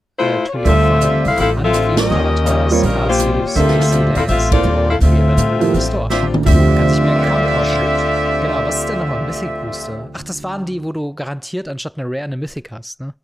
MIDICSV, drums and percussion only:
0, 0, Header, 1, 2, 480
1, 0, Start_track
1, 0, Key_signature, -1, "minor"
1, 0, Tempo, 364078
1, 864, Time_signature, 4, 2, 24, 8
1, 17137, End_track
2, 0, Start_track
2, 0, Title_t, "Drums"
2, 864, Note_on_c, 9, 46, 42
2, 996, Note_off_c, 9, 46, 0
2, 1336, Note_on_c, 9, 42, 47
2, 1468, Note_off_c, 9, 42, 0
2, 1646, Note_on_c, 9, 46, 38
2, 1778, Note_off_c, 9, 46, 0
2, 1812, Note_on_c, 9, 46, 42
2, 1944, Note_off_c, 9, 46, 0
2, 2291, Note_on_c, 9, 37, 57
2, 2293, Note_on_c, 9, 42, 50
2, 2422, Note_off_c, 9, 37, 0
2, 2425, Note_off_c, 9, 42, 0
2, 2596, Note_on_c, 9, 38, 81
2, 2599, Note_on_c, 9, 51, 62
2, 2728, Note_off_c, 9, 38, 0
2, 2731, Note_off_c, 9, 51, 0
2, 3251, Note_on_c, 9, 42, 46
2, 3383, Note_off_c, 9, 42, 0
2, 3568, Note_on_c, 9, 46, 36
2, 3700, Note_off_c, 9, 46, 0
2, 3734, Note_on_c, 9, 46, 42
2, 3866, Note_off_c, 9, 46, 0
2, 4209, Note_on_c, 9, 37, 51
2, 4212, Note_on_c, 9, 42, 53
2, 4341, Note_off_c, 9, 37, 0
2, 4344, Note_off_c, 9, 42, 0
2, 4692, Note_on_c, 9, 46, 44
2, 4823, Note_off_c, 9, 46, 0
2, 4852, Note_on_c, 9, 38, 23
2, 4984, Note_off_c, 9, 38, 0
2, 5013, Note_on_c, 9, 38, 41
2, 5145, Note_off_c, 9, 38, 0
2, 5170, Note_on_c, 9, 42, 47
2, 5302, Note_off_c, 9, 42, 0
2, 5472, Note_on_c, 9, 46, 38
2, 5604, Note_off_c, 9, 46, 0
2, 5648, Note_on_c, 9, 46, 45
2, 5779, Note_off_c, 9, 46, 0
2, 5953, Note_on_c, 9, 36, 80
2, 5957, Note_on_c, 9, 51, 71
2, 6085, Note_off_c, 9, 36, 0
2, 6088, Note_off_c, 9, 51, 0
2, 6608, Note_on_c, 9, 46, 44
2, 6740, Note_off_c, 9, 46, 0
2, 7090, Note_on_c, 9, 42, 52
2, 7221, Note_off_c, 9, 42, 0
2, 7398, Note_on_c, 9, 46, 39
2, 7530, Note_off_c, 9, 46, 0
2, 7568, Note_on_c, 9, 46, 39
2, 7700, Note_off_c, 9, 46, 0
2, 8047, Note_on_c, 9, 38, 46
2, 8179, Note_off_c, 9, 38, 0
2, 8208, Note_on_c, 9, 47, 47
2, 8340, Note_off_c, 9, 47, 0
2, 8359, Note_on_c, 9, 47, 77
2, 8491, Note_off_c, 9, 47, 0
2, 8522, Note_on_c, 9, 43, 89
2, 8522, Note_on_c, 9, 46, 68
2, 8523, Note_on_c, 9, 36, 98
2, 8654, Note_off_c, 9, 43, 0
2, 8654, Note_off_c, 9, 46, 0
2, 8655, Note_off_c, 9, 36, 0
2, 17137, End_track
0, 0, End_of_file